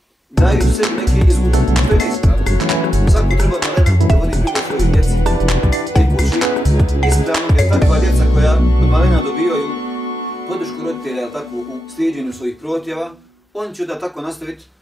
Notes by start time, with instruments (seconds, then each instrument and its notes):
0.37 wobble bass B1, tine electric piano A3 B3 D4 F#4 A4, ambient pad B3, violin section D4 F#4 A4 C#5, kick, closed hi-hat, cabasa
0.52 cabasa
0.61 wobble bass B1, cross-stick, open hi-hat, cabasa
0.68 ambient pad F#4
0.75 closed hi-hat, cabasa
0.84 clap, closed hi-hat, cabasa
0.98 cross-stick, cabasa
1.07 wobble bass B1, open hi-hat, cabasa
1.21 ambient pad C#5, kick, cabasa
1.30 closed hi-hat, cabasa
1.44 cabasa
1.53 tine electric piano A3 B3 D4 F#4 A4, cross-stick, open hi-hat, cabasa
1.68 wobble bass B1, closed hi-hat, cabasa
1.77 clap, closed hi-hat, cabasa
1.91 wobble bass F#1, tine electric piano A3 B3 D4 F#4 A4, kick, cabasa
2.00 tine electric piano A3 B3 D4 F#4 A4, open hi-hat, cabasa, claves
2.14 closed hi-hat, cabasa
2.23 wobble bass F#1, violin section E4 G#4, kick, closed hi-hat, cabasa
2.37 cabasa
2.46 wobble bass F#1, cross-stick, open hi-hat, cabasa, claves
2.52 ambient pad G#5
2.61 tine electric piano E3 F#3 A3 C#4 E4, clap, closed hi-hat, cabasa
2.70 tine electric piano E3 F#3 A3 C#4 E4, clap, closed hi-hat, cabasa
2.84 cross-stick, cabasa
2.93 wobble bass F#1, open hi-hat, cabasa
3.07 kick, cabasa
3.16 closed hi-hat, cabasa
3.31 cabasa, claves
3.40 cross-stick, open hi-hat, cabasa
3.54 closed hi-hat, cabasa
3.63 clap, closed hi-hat, cabasa
3.77 kick, cabasa
3.86 wobble bass F#2, open hi-hat, cabasa, claves
4.00 tine electric piano E3 F#3 A3 C#4 E4, closed hi-hat, cabasa
4.09 wobble bass E1, ambient pad E3, violin section G3 D4 B4 F#5, synth pluck E5, kick, closed hi-hat, cabasa
4.24 ambient pad B4, cabasa
4.33 wobble bass E1, cross-stick, open hi-hat, cabasa
4.47 ambient pad F#5, synth pluck G5, closed hi-hat, cabasa
4.56 clap, closed hi-hat, cabasa
4.70 cross-stick, cabasa
4.79 wobble bass E1, open hi-hat, cabasa
4.94 kick, cabasa
5.03 closed hi-hat, cabasa
5.17 cabasa
5.26 tine electric piano D4 E4 G4 B4 D5, synth pluck A5, cross-stick, open hi-hat, cabasa
5.40 wobble bass E1, closed hi-hat, cabasa
5.49 clap, closed hi-hat, cabasa
5.63 wobble bass B1, tine electric piano D4 E4 G4 B4 D5, kick, cabasa
5.72 tine electric piano D4 E4 G4 B4 D5, open hi-hat, cabasa, claves
5.87 closed hi-hat, cabasa
5.96 wobble bass C#2, ambient pad C#4, violin section D#4 E4 G#4, synth pluck F#5, kick, closed hi-hat, cabasa
6.10 cabasa
6.19 wobble bass C#2, cross-stick, open hi-hat, cabasa, claves
6.31 tine electric piano B3 C#4 E4 G#4 B4, ambient pad G#4, clap, closed hi-hat, cabasa
6.42 tine electric piano B3 C#4 E4 G#4 B4, clap, closed hi-hat, cabasa
6.56 cross-stick, cabasa
6.65 wobble bass C#2, open hi-hat, cabasa
6.80 ambient pad D#5, kick, cabasa
6.89 closed hi-hat, cabasa
7.03 synth pluck F#5, cabasa, claves
7.12 cross-stick, open hi-hat, cabasa
7.26 closed hi-hat, cabasa
7.35 clap, closed hi-hat, cabasa
7.49 kick, cabasa
7.58 wobble bass F#2, synth pluck C#5, open hi-hat, cabasa, claves
7.73 tine electric piano B3 C#4 E4 G#4 B4, closed hi-hat, cabasa
7.82 wobble bass B1, tine electric piano A3 B3 D4 F#4 A4, ambient pad B3, violin section D4 F#4 A4 C#6, synth pluck D5, kick, crash
7.90 ambient pad F#4
7.98 ambient pad C#6